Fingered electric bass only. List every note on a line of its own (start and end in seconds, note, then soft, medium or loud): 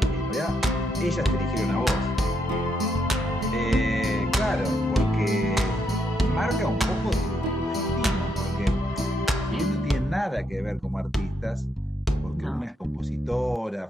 0.02 0.27 C2 medium
0.48 0.61 C2 medium
0.64 0.89 B1 medium
0.95 1.20 A1 medium
1.26 1.51 G1 medium
1.56 1.82 B1 medium
1.88 2.13 C2 medium
2.19 2.69 F1 medium
2.95 3.08 F1 loud
3.11 3.36 G1 medium
3.42 3.67 F1 medium
3.73 3.98 C2 medium
4.04 4.29 B1 medium
4.34 4.60 C2 loud
4.65 4.91 D2 medium
4.96 5.21 A1 medium
5.42 5.55 A1 medium
5.58 5.83 B1 medium
5.88 6.14 A1 medium
6.20 6.45 E2 medium
6.51 6.76 A1 loud
6.82 7.07 B1 medium
7.12 7.63 E1 loud
7.89 8.02 E1 medium
8.05 8.31 E1 medium
8.36 8.61 E1 medium
8.67 8.92 C2 loud
8.98 9.23 B1 medium
9.29 9.54 C2 medium
9.59 9.85 D2 medium
9.90 10.16 C2 medium
10.37 10.49 C2 medium
10.52 10.78 B1 medium
10.83 11.09 C2 medium
11.15 11.40 G1 medium
11.45 11.70 C2 medium
11.76 12.02 G1 medium
12.07 12.58 D2 medium
12.84 12.97 D2 medium
13.00 13.25 D2 medium
13.31 13.56 C2 medium